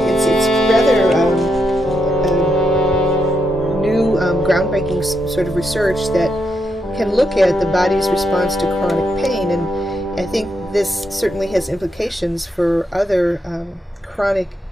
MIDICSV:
0, 0, Header, 1, 5, 480
1, 0, Start_track
1, 0, Key_signature, 1, "major"
1, 0, Tempo, 1069519
1, 827, Time_signature, 4, 2, 24, 8
1, 827, Tempo, 1121495
1, 1787, Tempo, 1293103
1, 2267, Tempo, 1463415
1, 2747, Tempo, 1339286
1, 4911, End_track
2, 0, Start_track
2, 0, Title_t, "French horn"
2, 0, Program_c, 0, 60
2, 0, Note_on_c, 0, 72, 81
2, 2585, Note_off_c, 0, 72, 0
2, 2747, Note_on_c, 0, 71, 85
2, 4459, Note_off_c, 0, 71, 0
2, 4911, End_track
3, 0, Start_track
3, 0, Title_t, "French horn"
3, 0, Program_c, 1, 60
3, 0, Note_on_c, 1, 67, 86
3, 1785, Note_on_c, 1, 69, 75
3, 1790, Note_off_c, 1, 67, 0
3, 2586, Note_off_c, 1, 69, 0
3, 2750, Note_on_c, 1, 67, 84
3, 4461, Note_off_c, 1, 67, 0
3, 4911, End_track
4, 0, Start_track
4, 0, Title_t, "French horn"
4, 0, Program_c, 2, 60
4, 0, Note_on_c, 2, 57, 127
4, 576, Note_on_c, 2, 55, 100
4, 583, Note_off_c, 2, 57, 0
4, 821, Note_on_c, 2, 54, 100
4, 828, Note_off_c, 2, 55, 0
4, 1533, Note_off_c, 2, 54, 0
4, 1536, Note_on_c, 2, 52, 79
4, 1790, Note_on_c, 2, 54, 94
4, 1796, Note_off_c, 2, 52, 0
4, 2118, Note_off_c, 2, 54, 0
4, 2268, Note_on_c, 2, 57, 91
4, 2735, Note_off_c, 2, 57, 0
4, 2744, Note_on_c, 2, 55, 99
4, 4454, Note_off_c, 2, 55, 0
4, 4911, End_track
5, 0, Start_track
5, 0, Title_t, "French horn"
5, 0, Program_c, 3, 60
5, 0, Note_on_c, 3, 48, 79
5, 819, Note_off_c, 3, 48, 0
5, 821, Note_on_c, 3, 50, 71
5, 2571, Note_off_c, 3, 50, 0
5, 2750, Note_on_c, 3, 43, 78
5, 4461, Note_off_c, 3, 43, 0
5, 4911, End_track
0, 0, End_of_file